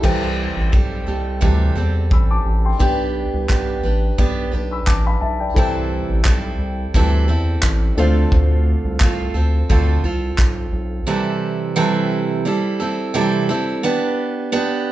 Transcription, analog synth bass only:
0.04 C2
0.56 A1
0.73 B1
1.07 C2
1.42 D2
1.76 E2
2.11 A1
2.45 A1
2.80 B1
3.34 C2
3.49 B1
3.83 A1
4.18 B1
4.53 B1
4.87 A1
5.21 B1
5.56 C2
6.09 A1
6.26 B1
6.59 C2
6.95 D2
7.28 E2
7.63 A1
7.97 D2
8.32 D2
8.85 C2
9.01 C2
9.34 D2
9.70 D2
10.03 C2
10.39 B1
10.72 B1

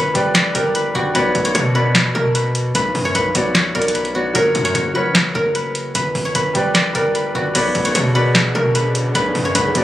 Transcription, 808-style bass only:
Already playing: G1
0.15 G1
0.55 G1
0.95 G1
1.15 B1
1.35 B1
1.55 B2
2.15 B2
2.75 B1
2.95 F#2
3.15 B1
3.35 B1
3.75 B1
4.35 F#1
4.55 F#2
4.75 F#1
5.05 A#1
5.20 F#1
5.35 F#1
5.95 G1
6.15 G1
6.35 G1
6.55 G1
6.95 G1
7.35 G1
7.55 B1
7.75 B1
7.95 B2
8.55 B2
9.15 B1
9.35 F#2
9.55 B1
9.75 B1

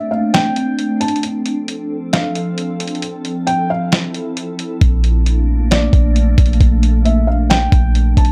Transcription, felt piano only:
Already playing: E5
0.11 F5
0.34 G5
1.01 A5
2.13 F5
3.47 G5
3.70 F5
5.71 D5
7.05 E5
7.27 F5
7.50 G5
8.17 A5

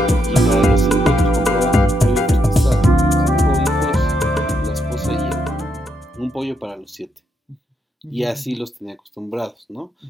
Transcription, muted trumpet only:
2.85 F4
3.27 G4
3.67 A4
3.95 C5
5.05 F4
5.48 G4
5.60 A4
5.87 D5

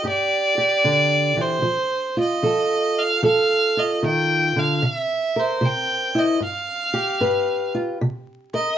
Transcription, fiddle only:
0.09 D5
1.42 C5
2.20 D#5
2.99 F5
3.25 F5
3.79 D#5
4.06 G5
4.59 F5
4.85 E5
5.40 C5
5.65 G5
6.19 D#5
6.44 F5
8.54 D#5

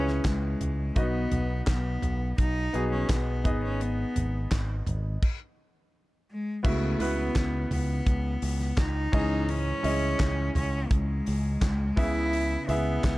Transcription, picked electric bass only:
Already playing: C#2
0.25 C#2
0.61 C#2
0.96 B1
1.32 B1
1.67 B1
2.03 B1
2.38 B1
2.74 B1
3.10 B1
3.45 G#1
4.16 G#1
4.52 G#1
4.87 G#1
6.65 C#2
7.00 C#2
7.36 C#2
7.71 C#2
8.07 C#2
8.42 C#2
8.77 C#2
9.13 C#2
9.84 C#2
10.20 C#2
10.56 C#2
10.91 C#2
11.28 C#2
11.62 C#2
11.97 C#2
12.69 C#2
13.04 C#2

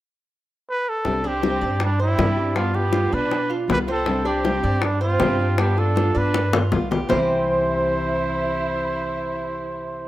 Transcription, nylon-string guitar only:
1.05 C3 G3 C4 D4 G4
1.23 C4 D4 G4
1.42 C3 G3 C4 D4 G4
1.61 C4 D4 G4
1.80 muted nylon-string guitar stroke
2.17 C3 G3 C4 D4 G4
2.37 C4 D4 G4
2.55 G3 B3 F4
2.74 B3 F4
2.92 G3 B3 F4
3.11 B3 F4
3.31 muted nylon-string guitar stroke
3.68 G3 B3 F4
3.87 B3 F4
4.05 C3 G3 C4 D4 G4
4.24 C4 D4 G4
4.44 C3 G3 C4 D4 G4
4.63 C4 D4 G4
4.82 muted nylon-string guitar stroke
5.20 C3 G3 C4 D4 G4
5.39 C4 D4 G4
5.57 G3 B3 F4
5.77 B3 F4
5.95 G3 B3 F4
6.15 B3 F4
6.34 muted nylon-string guitar stroke
6.71 G3 B3 F4
6.90 B3 F4
7.09 C3 E3 G3 C4 E4

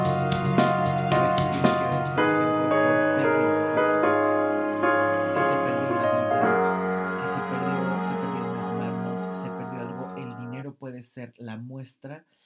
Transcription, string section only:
Already playing: D#3 F#3 A#3 F5
2.18 G#3 B3
4.04 G#2 F3 C#4
6.43 F#3 G#3 A#3 C#4 G#4

